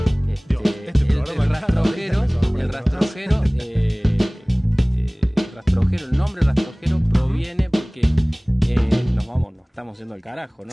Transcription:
<<
  \new Staff \with { instrumentName = "Fingered electric bass" } { \clef bass \time 4/4 \key fis \dorian \tempo 4 = 102 fis,,8 r4 cis,8 r16 a,,16 r16 a,,16 r8 b,,16 e,,16 | fis,,8 r4 cis,8 r16 a,,16 r16 a,,16 r8 b,,16 a,,16 | b,,8 r4 fis,8 r16 cis,16 r16 cis,16 r8 dis,16 a,,16 | b,,8 r4 dis,8 r16 b,,16 b,,16 cis,16 b,16 b,,16 r16 e,,16 | }
  \new DrumStaff \with { instrumentName = "Drums" } \drummode { \time 4/4 <hh bd>8 hh16 bd16 <hh sn>8 <hh bd>16 <hh bd>16 hh16 sn16 hh16 bd16 <hh sn>8 <hh sn>16 sn16 | <hh bd>8 hh16 bd16 <hh sn>8 <hh bd sn>16 <hh bd>16 hh8 hh16 <bd sn>16 <hh sn>8 hh8 | <hh bd>8 hh16 bd16 <hh sn>8 <hh bd>16 bd16 hh16 sn16 hh16 <hh bd>16 <hh sn>8 <hh sn>8 | <hh bd>8 hh16 bd16 <hh sn>8 <hh bd sn>16 <hh bd>16 hh8 <hh bd>16 <bd sn>16 <hh sn>16 sn16 hh8 | }
>>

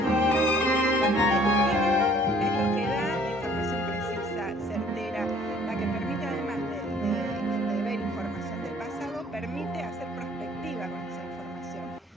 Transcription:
<<
  \new Staff \with { instrumentName = "Violin" } { \time 2/4 \key f \minor \tempo 4 = 104 g''8 ees'''8 c'''8. aes''16 | bes''16 g''16 aes''8 g''4 | r16 g''16 aes''8 g''16 f''16 e''8 | f''4. r8 |
c''2 | bes'2 | c''2 | bes'4. r8 |
aes'2~ | aes'2 | }
  \new Staff \with { instrumentName = "Viola" } { \time 2/4 \key f \minor c''2 | des''4 c''8 bes'8 | aes'4 g'4 | aes'4 aes'16 bes'8 aes'16 |
ees'2 | des'2 | c'2 | des'4. r8 |
c'2~ | c'2 | }
  \new Staff \with { instrumentName = "Grand piano" } { \time 2/4 \key f \minor ees,16 g'16 c''16 g'16 aes'16 c''16 g'16 g16 | des,16 f'16 aes'16 des''16 g,16 f'16 bes'16 des''16 | aes,16 f'16 c''16 f'16 c,16 g'16 c''16 bes'16 | f,16 f'16 c''16 aes'16 bes'16 aes'16 f'16 c'16 |
f,4 <ees' f' c''>4 | f,4 <des' f' bes'>4 | f,4 <c' f' c''>4 | f,4 <des' f' bes'>4 |
<f, f c' f' aes' f''>2~ | <f, f c' f' aes' f''>2 | }
  \new Staff \with { instrumentName = "Violin" } { \time 2/4 \key f \minor g'2 | f'2 | f'4 bes'4 | aes'4. r8 |
f'2~ | f'2 | f'2~ | f'4. r8 |
f'2~ | f'2 | }
  \new Staff \with { instrumentName = "Cello" } { \clef bass \time 2/4 \key f \minor g8 ees'8 c'8. aes16 | bes16 g16 aes8 g4 | r16 g16 aes8 g16 f16 e8 | f4. r8 |
r16 a16 bes8 a4 | g8 f8 ees8 des8 | r16 aes16 bes8 aes4 | g8 f8 ees8 des8 |
f2~ | f2 | }
>>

